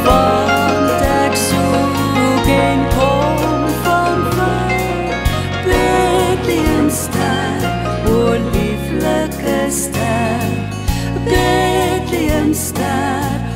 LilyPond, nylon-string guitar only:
\new Staff \with { instrumentName = "Nylon-string guitar" } { \time 4/4 \key f \minor \tempo 4 = 142 <c ees aes c' f'>4. <ees aes c' f'>8 r8 <ees aes c' f'>8 <ees aes c' f'>4 | <f bes des' f'>4. <bes des' f'>8 r8 <bes des' f'>8 <f bes des' f'>4 | <c ees aes c' f'>4. <ees aes c' f'>8 r8 <ees aes c' f'>8 <ees aes c' f'>4 | <f bes des' f'>4. <bes des' f'>8 r8 <bes des' f'>8 <f bes des' f'>4 |
<c ees aes c' f'>4. <ees aes c' f'>8 r8 <ees aes c' f'>8 <ees aes c' f'>4 | <f bes des' f'>4. <bes des' f'>8 r8 <bes des' f'>8 <f bes des' f'>4 | <c ees aes c' f'>4. <ees aes c' f'>8 r8 <ees aes c' f'>8 <ees aes c' f'>4 | <f bes des' f'>4. <bes des' f'>8 r8 <bes des' f'>8 <f bes des' f'>4 | }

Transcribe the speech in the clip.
want ek soek en kom van ver. Bethlehem ster o lieflike ster. Bethlehem ster